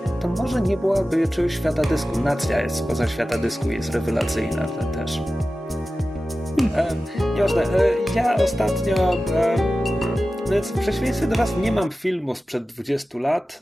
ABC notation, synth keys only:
X:1
M:4/4
L:1/8
Q:"Swing 16ths" 1/4=101
K:Bbdor
V:1 name="Synth keys"
[B,FAcd]6 [B,FAcd]2 | [E,EFGd]6 [E,EFGd]2 | [E,EFGd]6 z2 | [B,FAcd]6 [B,FAcd]2 |
[A,B,Fcd]6 [B,FAcd]2 |]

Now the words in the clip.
to może nie byłaby czegoś świata dysku. Nacja jest spoza świata dysku jest rewelacyjna też. Hmm. E, nieważne. E, ja ostatnio, e, w przeciwieństwie do Was, nie mam filmu sprzed 20 lat.